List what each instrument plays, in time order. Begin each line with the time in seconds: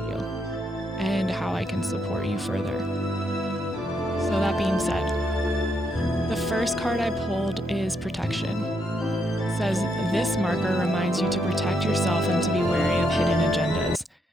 Already playing: tuba A1, double bass section A1, cello section A2, timpani A2, bassoon A3, viola section C4 E4, french horn section C4 E4, clarinet E4, cor anglais F4, violin section A4 E5 F6, flute section C5
0.14 cor anglais G4, violin section G6
0.53 tuba A1, double bass section A1, cello section A2, cor anglais A4, violin section A6
0.92 viola section C4 E4, violin section A4 E5
1.64 double bass section G1, tuba G1, cello section G2, viola section B3 E4, french horn section B3, bassoon B3, cor anglais E4, violin section B4 E5 E6, flute section B4
1.99 viola section B3 E4, violin section B4 E5
2.19 cor anglais C4, violin section C6
2.37 cor anglais D4, violin section D6
2.72 double bass section G1, tuba G1, cello section G2, cor anglais E4, violin section E6
3.06 viola section B3 E4, violin section B4 E5
3.74 double bass section F1, tuba F1, cello section F2, french horn section A3 F4, bassoon A3, viola section D4 F4, cor anglais D4, clarinet F4, violin section A4 A5 D6, flute section D5
4.29 cor anglais F4, violin section F6
4.45 cor anglais G4, violin section G6
4.82 double bass section D2, tuba D2, cello section D2, viola section D4 F4, violin section A4 A5 A6, cor anglais A4
5.93 tuba E1, double bass section E1, cello section E2, timpani E2, french horn section B3, viola section B3 E4, bassoon B3, clarinet E4, cor anglais G#4, violin section B4 E5 G#6, flute section E5
7.06 french horn section E4, violin section B4
7.65 violin section C5
7.83 violin section D5
8.22 double bass section A1, tuba A1, cello section A2, timpani A2, viola section A3 E4, bassoon C4, clarinet E4, cor anglais E4, violin section C5 E5 E6, flute section E5
8.41 viola section C4, violin section A4 C5
8.60 viola section A3 E4, bassoon C4, clarinet E4, violin section C5 E5, flute section E5
8.80 viola section C4, cor anglais F4, violin section A4 C5 F6
9.00 viola section A3 E4, french horn section C4 E4, bassoon C4, clarinet E4, cor anglais G4, violin section C5 E5 G6, flute section E5
9.19 viola section C4, violin section A4 C5
9.38 viola section A3 E4, bassoon C4, clarinet E4, cor anglais A4, violin section C5 E5 A6, flute section E5
9.57 viola section C4, violin section A4 C5
9.76 viola section A3 E4, bassoon C4, clarinet E4, violin section C5 E5, flute section E5
9.94 viola section C4, violin section A4 C5
10.11 viola section A3 E4, bassoon C4, french horn section C4 E4, clarinet E4, violin section C5 E5, flute section E5
10.29 viola section C4, violin section A4 C5
10.46 double bass section G1, tuba G1, cello section G2, viola section G3 E4, bassoon B3, cor anglais E4, violin section G4 E5 E6, clarinet G4, flute section E5
10.63 viola section B3 G4, violin section B4 G5
10.80 viola section G3 E4, bassoon B3, clarinet G4, violin section G4 E5, flute section E5
10.98 viola section B3 G4, cor anglais C4, violin section B4 G5 C6
11.16 viola section G3 E4, bassoon B3, french horn section B3 E4, cor anglais D4, violin section G4 E5 D6, clarinet G4, flute section E5
11.34 viola section B3 G4, violin section B4 G5
11.51 viola section G3 E4, bassoon B3, cor anglais E4, clarinet G4, violin section G4 E5 E6, flute section E5
11.68 viola section B3 G4, violin section B4 G5
11.85 viola section G3 E4, bassoon B3, violin section G4 E5, clarinet G4, flute section E5
12.02 viola section B3 G4, violin section B4 G5
12.21 viola section G3 E4, bassoon B3, violin section G4 E5, clarinet G4, flute section E5
12.26 french horn section B3 E4
12.40 viola section B3 G4, violin section B4 G5
12.57 tuba F1, double bass section F1, cello section F2, bassoon A3, viola section A3 F4, violin section F4 D5 F6, cor anglais F4, clarinet F4, flute section D5
12.75 viola section D4, violin section A4 F5
12.93 viola section A3 F4, violin section F4 D5
13.11 viola section D4, cor anglais G4, violin section A4 F5 G6
13.29 viola section A3 F4, french horn section A3 D4, violin section F4 D5 A6, cor anglais A4
13.49 viola section D4, violin section A4 F5
13.67 double bass section E1, tuba E1, cello section E2, bassoon G#3, viola section E4 F4, clarinet F4, violin section B4 E5 B6, cor anglais B4, flute section D5
13.86 viola section D4 E4, violin section G#4 F5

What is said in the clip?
you and how I can support you further. So, that being said, the first card I pulled is protection says this marker reminds you to protect yourself and to be wary of hidden agendas.